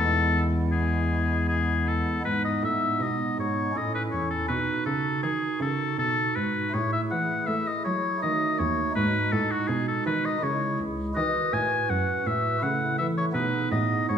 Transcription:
0.00 2.01 E2 medium
0.00 2.19 G#3 medium
0.00 2.20 B3 medium
0.00 2.21 E4 soft
0.00 0.43 A4 loud
0.72 1.45 G#4 medium
1.48 1.89 G#4 medium
1.88 2.24 A4 medium
2.21 3.70 G#3 soft
2.21 3.70 B3 soft
2.21 3.71 D#4 soft
2.25 2.60 G#2 soft
2.25 2.61 G#2 soft
2.25 2.44 B4 medium
2.45 2.63 D#5 medium
2.63 2.98 A2 medium
2.63 2.97 A2 soft
2.63 3.03 E5 medium
3.00 3.36 B2 medium
3.00 3.35 B2 soft
3.00 3.39 D#5 medium
3.38 3.73 G#2 medium
3.38 3.72 G#2 soft
3.38 3.78 C#5 medium
3.72 4.46 C#4 soft
3.72 4.47 E4 soft
3.72 4.47 A4 soft
3.76 4.11 A2 soft
3.76 4.10 A2 soft
3.76 3.94 D#5 medium
3.95 4.03 B4 medium
4.11 4.47 E2 soft
4.11 4.46 E2 soft
4.11 4.30 C#5 medium
4.30 4.48 A4 medium
4.47 4.84 B2 medium
4.47 4.83 B2 soft
4.47 6.69 D#4 soft
4.47 6.70 F#4 soft
4.47 4.85 B4 medium
4.86 5.21 C#3 medium
4.86 5.20 C#3 soft
4.86 5.22 A4 medium
5.23 5.59 D#3 medium
5.23 5.58 D#3 soft
5.23 5.60 G#4 medium
5.61 5.96 C#3 medium
5.61 5.96 C#3 soft
5.61 5.99 A4 medium
5.98 6.34 B2 medium
5.98 6.33 B2 soft
5.98 6.37 A4 medium
6.36 6.72 G#2 medium
6.36 6.71 G#2 soft
6.36 6.75 B4 medium
6.70 7.47 A3 soft
6.70 8.18 E4 soft
6.70 8.19 G#4 soft
6.70 6.92 C#5 medium
6.74 7.09 A2 medium
6.74 7.08 A2 soft
6.93 7.01 E5 medium
7.11 7.45 E3 medium
7.11 7.46 E3 medium
7.11 7.48 F#5 medium
7.47 7.83 A3 medium
7.47 7.82 A3 soft
7.47 7.69 E5 medium
7.67 7.84 D#5 medium
7.85 8.19 F#3 soft
7.85 8.20 F#3 medium
7.85 8.22 C#5 medium
8.19 8.92 A3 soft
8.19 8.91 D#4 soft
8.19 8.92 F#4 soft
8.19 8.60 D#5 medium
8.23 8.56 D#3 soft
8.23 8.58 D#3 medium
8.59 8.93 D#2 soft
8.59 8.94 D#2 medium
8.59 8.95 C#5 medium
8.91 10.36 G#3 soft
8.91 10.37 D#4 soft
8.91 10.38 F#4 soft
8.95 9.29 G#2 soft
8.95 9.31 G#2 medium
8.95 9.34 B4 medium
9.32 9.66 A2 medium
9.32 9.67 A2 medium
9.32 9.53 A4 medium
9.51 9.69 F#4 medium
9.68 10.02 B2 soft
9.68 10.04 B2 medium
9.68 9.87 G#4 medium
9.88 10.06 A4 medium
10.06 10.39 D#3 soft
10.06 10.41 D#3 medium
10.06 10.27 B4 medium
10.25 10.44 D#5 medium
10.38 11.12 G#3 soft
10.38 11.12 E4 soft
10.38 11.13 G#4 soft
10.43 10.76 C#3 medium
10.43 10.77 C#3 medium
10.43 10.80 C#5 medium
10.79 11.12 C#2 medium
10.79 11.14 C#2 medium
11.13 11.49 D#3 medium
11.13 11.51 D#3 medium
11.13 12.57 F#4 soft
11.13 12.58 B4 soft
11.13 11.55 D#5 medium
11.53 11.86 A2 medium
11.53 11.87 A2 medium
11.53 11.91 G#5 medium
11.90 12.23 F#2 medium
11.90 12.24 F#2 medium
11.90 12.28 F#5 medium
12.26 12.60 A2 medium
12.26 12.59 A2 soft
12.26 12.64 E5 medium
12.59 12.97 C#3 medium
12.59 13.31 A3 soft
12.59 13.32 E4 soft
12.59 13.33 A4 soft
12.63 12.96 C#3 medium
12.63 12.98 F#5 medium
12.98 13.33 E3 medium
12.98 13.32 E3 medium
12.98 13.07 E5 medium
13.18 13.26 C#5 medium
13.32 13.69 B2 medium
13.32 14.17 B3 soft
13.32 14.17 D#4 soft
13.32 14.17 G#4 soft
13.32 13.71 B4 medium
13.72 14.07 A2 medium
13.72 14.06 A2 medium
13.72 14.08 D#5 medium
14.09 14.17 G#2 medium
14.09 14.17 G#2 soft
14.09 14.17 C#5 medium

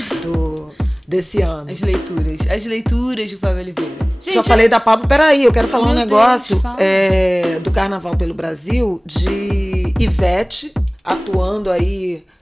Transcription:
0.00 closed hi-hat medium
0.11 snare loud
0.11 closed hi-hat medium
0.23 closed hi-hat medium
0.34 kick medium
0.34 closed hi-hat medium
0.46 closed hi-hat medium
0.57 closed hi-hat medium
0.80 kick loud
0.80 closed hi-hat medium
0.86 closed hi-hat medium
0.91 closed hi-hat medium
0.97 closed hi-hat soft
1.03 closed hi-hat medium
1.14 closed hi-hat medium
1.26 closed hi-hat medium
1.37 kick medium
1.37 closed hi-hat medium
1.49 closed hi-hat medium
1.71 open hi-hat medium
1.83 kick medium
1.83 closed hi-hat medium
1.94 snare loud
1.94 closed hi-hat medium
2.06 closed hi-hat medium
2.17 kick medium
2.17 closed hi-hat medium
2.29 closed hi-hat medium
2.40 kick loud
2.40 closed hi-hat medium
2.63 closed hi-hat medium
2.86 kick loud
3.43 kick medium
3.78 snare loud
4.01 kick medium
4.46 kick medium
5.04 kick loud
5.50 kick loud
5.61 snare loud
5.84 kick loud
6.52 kick loud
7.10 kick loud
7.44 snare loud
7.67 kick loud
8.13 kick loud
8.70 kick medium
9.16 kick loud
9.27 snare loud
9.50 kick medium
9.73 kick medium
9.84 kick medium
9.96 kick medium
10.07 kick medium
10.19 kick loud
10.19 closed hi-hat medium
10.30 closed hi-hat medium
10.42 closed hi-hat medium
10.53 closed hi-hat medium
10.65 closed hi-hat medium
10.76 kick medium
10.88 closed hi-hat medium
10.99 closed hi-hat medium
11.10 snare loud
11.10 closed hi-hat medium
11.22 closed hi-hat medium
11.33 kick medium
11.33 closed hi-hat medium
11.45 closed hi-hat medium
11.56 closed hi-hat medium
11.79 kick loud
11.79 closed hi-hat medium
11.85 closed hi-hat medium
11.91 closed hi-hat medium
11.96 closed hi-hat soft

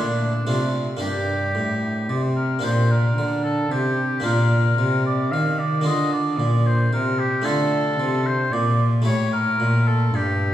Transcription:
0.00 0.43 A#2 soft
0.00 0.45 A#2 medium
0.00 0.31 A3 soft
0.00 0.32 D4 soft
0.00 0.74 D4 medium
0.00 0.32 F4 soft
0.46 1.00 C3 medium
0.46 0.97 C3 soft
0.46 0.86 A3 soft
0.46 0.86 D4 soft
0.46 0.86 F4 soft
0.97 1.56 G2 medium
0.97 2.57 A#3 soft
0.97 2.58 D4 soft
0.97 2.58 G4 soft
1.01 1.51 G2 soft
1.01 2.05 G4 medium
1.55 2.10 A2 medium
1.55 2.05 A2 soft
2.09 2.63 C3 medium
2.09 2.59 C3 soft
2.09 2.21 D5 medium
2.36 2.65 A#4 medium
2.59 4.19 A#3 soft
2.59 4.19 D4 soft
2.59 4.20 G4 soft
2.63 3.13 A#2 soft
2.63 3.16 A#2 medium
2.63 2.92 C5 medium
2.91 3.43 A#4 medium
3.17 3.70 D3 medium
3.17 3.67 D3 soft
3.43 3.72 A4 medium
3.71 4.24 C3 medium
3.71 4.21 C3 soft
3.71 4.24 G4 medium
4.20 5.79 A#3 soft
4.20 5.80 D4 soft
4.20 5.81 F4 soft
4.24 4.77 A#2 medium
4.24 4.74 A#2 soft
4.24 5.03 A#4 medium
4.78 5.33 C3 medium
4.78 5.28 C3 soft
5.06 5.33 D5 medium
5.32 5.87 D#3 medium
5.32 5.82 D#3 soft
5.32 5.60 F5 medium
5.59 5.87 D5 medium
5.81 6.40 D3 medium
5.81 7.40 A#3 soft
5.81 7.41 D4 soft
5.81 7.41 F4 soft
5.86 6.35 D3 soft
5.86 6.12 D#5 medium
6.13 6.68 D5 medium
6.39 6.92 A#2 medium
6.39 6.89 A#2 medium
6.67 6.92 C5 medium
6.93 7.42 C3 soft
6.93 7.45 C3 medium
6.93 7.21 A#4 medium
7.19 7.46 G4 medium
7.42 7.96 A3 soft
7.42 9.01 D4 soft
7.42 9.02 F4 soft
7.42 8.27 A4 medium
7.46 7.95 D3 medium
7.46 7.98 D3 medium
7.99 8.52 C3 medium
7.99 8.49 C3 medium
8.26 8.54 C5 medium
8.52 9.08 A#2 medium
8.52 9.03 A#2 medium
8.52 8.87 D5 medium
9.02 10.53 A3 soft
9.02 10.53 E4 soft
9.02 10.53 G4 soft
9.06 9.60 A2 medium
9.06 9.56 A2 medium
9.06 9.31 C#5 medium
9.33 9.89 A#4 medium
9.60 10.10 A#2 medium
9.60 10.13 A#2 medium
9.88 10.17 A4 medium
10.14 10.53 G2 medium
10.14 10.53 G4 medium

